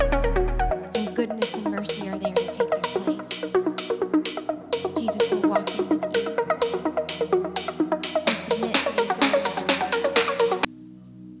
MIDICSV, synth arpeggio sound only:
0, 0, Header, 1, 2, 480
1, 0, Start_track
1, 0, Key_signature, -6, "minor"
1, 0, Tempo, 472441
1, 723, Time_signature, 4, 2, 24, 8
1, 10817, End_track
2, 0, Start_track
2, 0, Title_t, "Synth arpeggio sound"
2, 0, Program_c, 0, 84
2, 4, Note_on_c, 0, 73, 99
2, 71, Note_off_c, 0, 73, 0
2, 125, Note_on_c, 0, 61, 100
2, 225, Note_off_c, 0, 61, 0
2, 243, Note_on_c, 0, 70, 80
2, 311, Note_off_c, 0, 70, 0
2, 364, Note_on_c, 0, 66, 75
2, 431, Note_off_c, 0, 66, 0
2, 604, Note_on_c, 0, 78, 74
2, 705, Note_off_c, 0, 78, 0
2, 723, Note_on_c, 0, 75, 83
2, 791, Note_off_c, 0, 75, 0
2, 963, Note_on_c, 0, 70, 76
2, 1031, Note_off_c, 0, 70, 0
2, 1083, Note_on_c, 0, 66, 76
2, 1124, Note_off_c, 0, 66, 0
2, 1203, Note_on_c, 0, 63, 80
2, 1271, Note_off_c, 0, 63, 0
2, 1324, Note_on_c, 0, 75, 72
2, 1425, Note_off_c, 0, 75, 0
2, 1443, Note_on_c, 0, 70, 100
2, 1511, Note_off_c, 0, 70, 0
2, 1563, Note_on_c, 0, 66, 98
2, 1604, Note_off_c, 0, 66, 0
2, 1683, Note_on_c, 0, 63, 103
2, 1751, Note_off_c, 0, 63, 0
2, 1803, Note_on_c, 0, 75, 99
2, 1871, Note_off_c, 0, 75, 0
2, 1922, Note_on_c, 0, 70, 74
2, 2025, Note_off_c, 0, 70, 0
2, 2042, Note_on_c, 0, 66, 77
2, 2083, Note_off_c, 0, 66, 0
2, 2163, Note_on_c, 0, 63, 81
2, 2231, Note_off_c, 0, 63, 0
2, 2283, Note_on_c, 0, 75, 77
2, 2385, Note_off_c, 0, 75, 0
2, 2403, Note_on_c, 0, 70, 100
2, 2471, Note_off_c, 0, 70, 0
2, 2523, Note_on_c, 0, 75, 77
2, 2591, Note_off_c, 0, 75, 0
2, 2642, Note_on_c, 0, 70, 99
2, 2683, Note_off_c, 0, 70, 0
2, 2763, Note_on_c, 0, 75, 100
2, 2830, Note_off_c, 0, 75, 0
2, 2883, Note_on_c, 0, 70, 97
2, 2951, Note_off_c, 0, 70, 0
2, 3003, Note_on_c, 0, 66, 78
2, 3044, Note_off_c, 0, 66, 0
2, 3122, Note_on_c, 0, 63, 84
2, 3225, Note_off_c, 0, 63, 0
2, 3243, Note_on_c, 0, 75, 70
2, 3311, Note_off_c, 0, 75, 0
2, 3484, Note_on_c, 0, 70, 75
2, 3524, Note_off_c, 0, 70, 0
2, 3602, Note_on_c, 0, 66, 104
2, 3671, Note_off_c, 0, 66, 0
2, 3723, Note_on_c, 0, 63, 74
2, 3764, Note_off_c, 0, 63, 0
2, 3842, Note_on_c, 0, 75, 78
2, 3883, Note_off_c, 0, 75, 0
2, 3962, Note_on_c, 0, 70, 77
2, 4030, Note_off_c, 0, 70, 0
2, 4081, Note_on_c, 0, 66, 83
2, 4184, Note_off_c, 0, 66, 0
2, 4202, Note_on_c, 0, 63, 102
2, 4243, Note_off_c, 0, 63, 0
2, 4442, Note_on_c, 0, 75, 74
2, 4483, Note_off_c, 0, 75, 0
2, 4562, Note_on_c, 0, 75, 79
2, 4631, Note_off_c, 0, 75, 0
2, 4802, Note_on_c, 0, 70, 76
2, 4871, Note_off_c, 0, 70, 0
2, 4923, Note_on_c, 0, 66, 80
2, 4964, Note_off_c, 0, 66, 0
2, 5043, Note_on_c, 0, 63, 83
2, 5111, Note_off_c, 0, 63, 0
2, 5164, Note_on_c, 0, 75, 71
2, 5265, Note_off_c, 0, 75, 0
2, 5282, Note_on_c, 0, 70, 102
2, 5351, Note_off_c, 0, 70, 0
2, 5404, Note_on_c, 0, 66, 100
2, 5444, Note_off_c, 0, 66, 0
2, 5523, Note_on_c, 0, 63, 105
2, 5591, Note_off_c, 0, 63, 0
2, 5643, Note_on_c, 0, 75, 103
2, 5711, Note_off_c, 0, 75, 0
2, 5763, Note_on_c, 0, 70, 75
2, 5865, Note_off_c, 0, 70, 0
2, 5883, Note_on_c, 0, 66, 75
2, 5924, Note_off_c, 0, 66, 0
2, 6003, Note_on_c, 0, 63, 86
2, 6071, Note_off_c, 0, 63, 0
2, 6124, Note_on_c, 0, 75, 77
2, 6225, Note_off_c, 0, 75, 0
2, 6243, Note_on_c, 0, 70, 102
2, 6311, Note_off_c, 0, 70, 0
2, 6363, Note_on_c, 0, 75, 75
2, 6431, Note_off_c, 0, 75, 0
2, 6483, Note_on_c, 0, 70, 97
2, 6524, Note_off_c, 0, 70, 0
2, 6604, Note_on_c, 0, 75, 100
2, 6671, Note_off_c, 0, 75, 0
2, 6723, Note_on_c, 0, 70, 100
2, 6791, Note_off_c, 0, 70, 0
2, 6844, Note_on_c, 0, 66, 75
2, 6884, Note_off_c, 0, 66, 0
2, 6963, Note_on_c, 0, 63, 85
2, 7065, Note_off_c, 0, 63, 0
2, 7083, Note_on_c, 0, 75, 75
2, 7151, Note_off_c, 0, 75, 0
2, 7323, Note_on_c, 0, 70, 76
2, 7364, Note_off_c, 0, 70, 0
2, 7443, Note_on_c, 0, 66, 107
2, 7511, Note_off_c, 0, 66, 0
2, 7564, Note_on_c, 0, 63, 75
2, 7604, Note_off_c, 0, 63, 0
2, 7684, Note_on_c, 0, 78, 73
2, 7786, Note_off_c, 0, 78, 0
2, 7804, Note_on_c, 0, 75, 76
2, 7871, Note_off_c, 0, 75, 0
2, 7924, Note_on_c, 0, 63, 80
2, 8026, Note_off_c, 0, 63, 0
2, 8044, Note_on_c, 0, 63, 100
2, 8145, Note_off_c, 0, 63, 0
2, 8285, Note_on_c, 0, 75, 73
2, 8325, Note_off_c, 0, 75, 0
2, 8404, Note_on_c, 0, 73, 81
2, 8472, Note_off_c, 0, 73, 0
2, 8644, Note_on_c, 0, 70, 78
2, 8711, Note_off_c, 0, 70, 0
2, 8765, Note_on_c, 0, 66, 78
2, 8804, Note_off_c, 0, 66, 0
2, 8884, Note_on_c, 0, 61, 85
2, 8951, Note_off_c, 0, 61, 0
2, 9004, Note_on_c, 0, 73, 76
2, 9105, Note_off_c, 0, 73, 0
2, 9124, Note_on_c, 0, 70, 105
2, 9191, Note_off_c, 0, 70, 0
2, 9245, Note_on_c, 0, 66, 103
2, 9285, Note_off_c, 0, 66, 0
2, 9363, Note_on_c, 0, 61, 109
2, 9431, Note_off_c, 0, 61, 0
2, 9483, Note_on_c, 0, 73, 107
2, 9551, Note_off_c, 0, 73, 0
2, 9603, Note_on_c, 0, 70, 78
2, 9705, Note_off_c, 0, 70, 0
2, 9724, Note_on_c, 0, 66, 76
2, 9764, Note_off_c, 0, 66, 0
2, 9843, Note_on_c, 0, 61, 80
2, 9911, Note_off_c, 0, 61, 0
2, 9964, Note_on_c, 0, 78, 75
2, 10004, Note_off_c, 0, 78, 0
2, 10083, Note_on_c, 0, 70, 102
2, 10151, Note_off_c, 0, 70, 0
2, 10204, Note_on_c, 0, 73, 74
2, 10271, Note_off_c, 0, 73, 0
2, 10322, Note_on_c, 0, 70, 101
2, 10364, Note_off_c, 0, 70, 0
2, 10443, Note_on_c, 0, 73, 97
2, 10511, Note_off_c, 0, 73, 0
2, 10563, Note_on_c, 0, 70, 98
2, 10631, Note_off_c, 0, 70, 0
2, 10684, Note_on_c, 0, 66, 79
2, 10724, Note_off_c, 0, 66, 0
2, 10817, End_track
0, 0, End_of_file